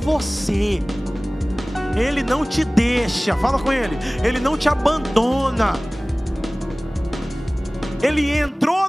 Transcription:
Already playing: F3 D#4 C5
0.02 C#2 F3 C#4 D#4 A#4 C5, kick, closed hi-hat, shaker
0.11 snare, closed hi-hat
0.20 snare, closed hi-hat
0.29 closed hi-hat, shaker
0.37 F#1 F#3 F4 A#4, snare, open hi-hat, shaker
0.54 F#1, kick, closed hi-hat
0.63 shaker
0.72 kick, closed hi-hat, shaker
0.80 F#3 C#4 F4 A#4, closed hi-hat
0.89 snare, closed hi-hat
0.98 shaker
1.06 F#3 C#4 F4 A#4, closed hi-hat, shaker
1.15 snare
1.24 closed hi-hat
1.40 F#1 F#3 C#4 F4 A#4, kick, closed hi-hat, shaker
1.50 closed hi-hat
1.58 snare, closed hi-hat
1.68 snare, closed hi-hat, shaker
1.76 open hi-hat, shaker
1.93 kick, closed hi-hat
2.02 shaker
2.11 closed hi-hat, shaker
2.19 F#3 C#4 F4 A#4, closed hi-hat
2.28 snare, closed hi-hat
2.37 shaker
2.44 F#3 C#4 F4 A#4, closed hi-hat, shaker
2.54 C#2, snare
2.62 closed hi-hat
2.80 G#1, kick, closed hi-hat, shaker
2.89 snare, closed hi-hat
2.97 snare, closed hi-hat
3.06 closed hi-hat, shaker
3.13 F#3 D#4 E4 F#4, snare, open hi-hat, shaker
3.32 E1 D#4 G#4, kick, closed hi-hat
3.41 shaker
3.49 kick, closed hi-hat, shaker
3.58 F#3 D#4 E4 G#4, closed hi-hat
3.66 snare, closed hi-hat
3.75 shaker
3.83 F#3 D#4 E4 G#4 E5, closed hi-hat, shaker
3.93 snare
4.01 closed hi-hat
4.18 E1 F#3 D#4 E4 G#4 D#5, kick, closed hi-hat, shaker
4.27 A#4, closed hi-hat
4.36 snare, closed hi-hat
4.45 snare, closed hi-hat, shaker
4.53 A#4, open hi-hat, shaker
4.70 kick, closed hi-hat
4.79 shaker
4.88 closed hi-hat, shaker
4.97 F#3 D#4 E4 G#4, closed hi-hat
5.05 snare, closed hi-hat
5.14 shaker
5.22 F#3 D#4 E4 G#4, closed hi-hat, shaker
5.31 B1 C#5, snare
5.40 closed hi-hat
5.57 E1 F#3 D#4 E4 G#4 D#5, kick, closed hi-hat, shaker
5.66 D#5, snare, closed hi-hat
5.74 snare, closed hi-hat
5.84 closed hi-hat, shaker
5.92 G#1, snare, open hi-hat, shaker
6.09 D#1 C#4 F4 F#4, kick, closed hi-hat
6.18 shaker
6.27 kick, closed hi-hat, shaker
6.35 F#3 D#4 F4 C#5, closed hi-hat
6.44 snare, closed hi-hat
6.53 shaker
6.60 F#3 D#4 F4 C#5, closed hi-hat, shaker
6.70 snare
6.78 closed hi-hat
6.95 D#1 F#3 D#4 F4 C#5, kick, closed hi-hat, shaker
7.05 closed hi-hat
7.13 snare, closed hi-hat
7.22 snare, closed hi-hat, shaker
7.31 open hi-hat, shaker
7.48 kick, closed hi-hat
7.57 shaker
7.65 closed hi-hat, shaker
7.74 F#3 D#4 F4 C#5, closed hi-hat
7.83 snare, closed hi-hat
7.92 shaker
8.00 F#3 D#4 F4 C#5, closed hi-hat, shaker
8.09 C#2, snare
8.17 closed hi-hat
8.26 shaker
8.35 kick, closed hi-hat, shaker
8.44 snare, closed hi-hat

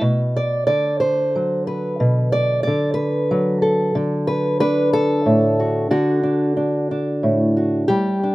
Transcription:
0.01 B2
0.37 D5
0.67 D3 D5
1.00 C5
1.36 F#3
1.67 B4
2.00 B2
2.32 D5
2.63 D5
2.67 D3
2.94 B4
3.31 F#3
3.62 A4
3.95 D3
4.27 B4
4.60 D4 B4
4.93 A4
5.26 A2
5.60 F#4
5.91 D3 F#4
6.23 D4
6.57 D4
6.91 D4
7.23 A2
7.57 F#4
7.88 G3 G4
8.23 D4

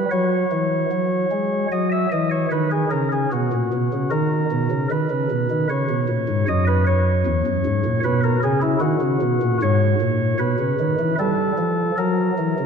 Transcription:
0.11 F#3 C#5
0.51 E3
0.91 F#3
1.31 G#3
1.72 F#3 D#5
1.92 E5
2.12 E3 D#5
2.31 C#5
2.52 D#3 B4
2.71 G#4
2.91 C#3 A#4
3.12 G#4
3.32 B2 F#4
3.52 A#2
3.73 B2
3.93 C#3
4.11 D#3 A#4
4.51 B2
4.70 C#3
4.91 D#3 B4
5.10 C#3
5.30 B2
5.50 D#3
5.70 C#3 C#5
5.89 B2
6.08 A#2
6.28 G#2
6.48 F#2 D#5
6.67 B4
6.87 C#5
7.26 E2
7.46 F#2
7.65 G#2
7.85 A#2
8.04 B2 B4
8.24 A#4
8.43 C#3 G#4
8.62 E4
8.80 D#3 F#4
9.01 C#3
9.21 B2
9.42 A#2
9.62 G#2 C#5
10.01 A#2
10.39 B2 B4
10.59 C#3
10.80 D#3
10.99 E3
11.19 G3 A4
11.58 F3
11.98 F#3 A#4
12.38 E3
12.59 C#3

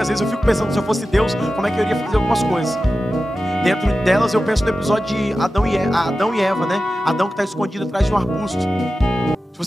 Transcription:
Already playing: C#2 C#4 F#5
0.07 snare
0.18 C#3 A#3 C#4 E5, snare
0.43 F#1 A#3 D#5, kick
0.57 snare
0.67 C#3 A#3, snare
0.81 snare
0.89 C#3 A#3, snare
1.03 snare
1.12 B1 B3 D#5, kick
1.39 D#3 B3 C#4 E5, snare
1.62 F#2 D#4 F#5, snare
1.90 D#3 B3, snare
2.06 F#4 A#5
2.14 B1 D#4 G#5, kick
2.39 D#3 B3, snare
2.50 D#4 F#5, snare
2.59 D#3 B3 E5, snare
2.64 C#4
2.74 snare
2.83 B1 B3 D#5, kick
3.11 D#3 B3 C#4 E5, snare
3.34 F#2 D#4 F#5, snare
3.62 D#3 B3, snare
3.85 B1 B3 D#5, kick
4.11 D#3 B3, snare
4.23 snare
4.33 D#3 B3 D#5, snare
4.38 A#3 C#5
4.45 B3 D#5, snare
4.56 F#1 A#3 D#5, kick
4.85 C#3 A#3 C#4 E5, snare
5.07 C#2, snare
5.33 C#3 A#3, snare
5.58 F#1 C#4 F#5, kick
5.82 C#3 A#3
5.95 E4 G#5, snare
6.04 C#3 A#3 D#4 F#5
6.17 snare
6.28 F#4 B5
6.54 D#3 B3
7.06 D#3 B3
7.54 D#3 B3
7.78 D#3 B3
8.00 B1 B3 D#5, kick
8.26 D#3 B3 C#4 E5
8.49 F#2 D#4 F#5, snare
8.77 D#3 B3, snare
8.99 B1 D#4 G#5, kick
9.25 D#3 B3, snare

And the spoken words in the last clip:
às vezes eu fico pensando se eu fosse Deus, como é que eu iria fazer algumas coisas. Dentro delas eu penso no episódio de Adão e Eva, Adão e Eva né? Adão que está escondido atrás de um arbusto. Se